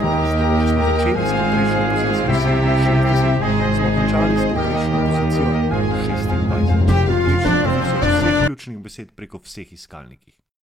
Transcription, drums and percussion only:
6.89 concert bass drum medium
6.89 snare medium
6.89 crash medium
7.28 snare soft
7.45 concert bass drum medium
7.45 snare medium
7.84 snare soft
8.03 concert bass drum medium
8.03 snare medium

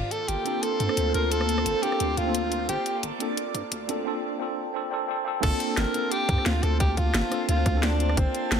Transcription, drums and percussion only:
0.11 closed hi-hat medium
0.28 closed hi-hat medium
0.46 closed hi-hat medium
0.63 cross-stick soft
0.63 closed hi-hat medium
0.80 closed hi-hat medium
0.89 cross-stick medium
0.97 closed hi-hat medium
1.14 closed hi-hat medium
1.31 closed hi-hat medium
1.41 cross-stick medium
1.49 closed hi-hat medium
1.58 cross-stick medium
1.66 closed hi-hat medium
1.83 closed hi-hat medium
1.92 cross-stick soft
2.00 closed hi-hat medium
2.17 closed hi-hat medium
2.35 closed hi-hat medium
2.52 closed hi-hat medium
2.69 closed hi-hat medium
2.86 closed hi-hat medium
3.03 closed hi-hat medium
3.20 closed hi-hat medium
3.37 closed hi-hat medium
3.55 closed hi-hat medium
3.72 closed hi-hat medium
3.89 closed hi-hat medium
5.43 kick loud
5.43 closed hi-hat loud
5.43 crash loud
5.60 closed hi-hat medium
5.77 snare loud
5.77 closed hi-hat loud
5.94 closed hi-hat medium
6.12 closed hi-hat medium
6.29 kick loud
6.29 closed hi-hat medium
6.38 cross-stick soft
6.46 snare loud
6.46 closed hi-hat loud
6.63 cross-stick soft
6.63 closed hi-hat medium
6.80 kick loud
6.80 closed hi-hat medium
6.97 kick medium
6.97 closed hi-hat medium
7.14 snare loud
7.14 closed hi-hat medium
7.32 cross-stick medium
7.32 closed hi-hat medium
7.49 closed hi-hat medium
7.66 kick loud
7.66 closed hi-hat medium
7.83 snare loud
7.83 closed hi-hat loud
8.00 closed hi-hat medium
8.09 cross-stick medium
8.17 kick loud
8.17 closed hi-hat medium
8.35 closed hi-hat medium
8.52 snare loud
8.52 closed hi-hat medium

